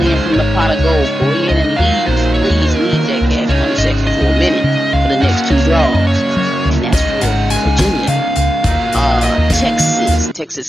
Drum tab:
HH |------|------|------|------|
SD |------|------|------|------|
BD |------|------|------|------|

HH |xxxxxx|xxxxxx|
SD |---o--|---o--|
BD |o--o--|o--o--|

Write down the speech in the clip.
in from the pot of gold. Go ahead and leave. Please leave that cash money section for a minute for the next two draws. And that's for Virginia. Uh, Texas. Texas